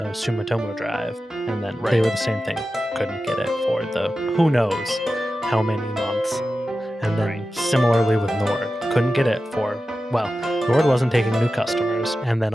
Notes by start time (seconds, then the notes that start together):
0.04 A3 A4
0.23 F4 F5
0.58 D4 D5
0.93 B3 B4
1.30 F3 F4
1.48 B3 B4
1.84 G3 G4 C5
2.04 E5
2.20 C4 C5
2.56 G4 G5
2.74 E5
2.91 C4 C5
3.09 F4 F5
3.27 D5
3.45 C4 C5
3.81 A3 A4
4.16 F3 F4
4.34 A3 A4
4.70 F3 F4 B4
4.88 C5
5.07 B3 B4 D5
5.42 F4 B4 F5
5.77 B3 B4
5.96 E4 C5 E5
6.32 B2 B5
6.67 G3 G4
7.03 E3 E4
7.21 G3 G4
7.56 F3 F4 C5 F5
7.76 D5
7.92 A3 A4 C5 F5
8.28 G3 G4 E5 G5
8.45 B3 B4 D5
8.81 F3 F4 D5 F5
9.17 A3 A4 C5
9.53 B3 B4 D5
9.88 B3 B4 D5
10.24 F3 F4 F5
10.42 F3 F4 C5 F5
10.61 D5
10.73 G5
10.78 A3 A4 C5 F5
11.14 G3 G4 D5 G5
11.32 B3 B4 D5 E5
11.67 F3 F4 D5 F5
12.03 A3 A4 C5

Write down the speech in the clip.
a Sumitomo drive, and then they were the same thing. Couldn't get it for the who knows how many months. And then Right. similarly with Nord, couldn't get it for well, Nord wasn't taking new customers, and then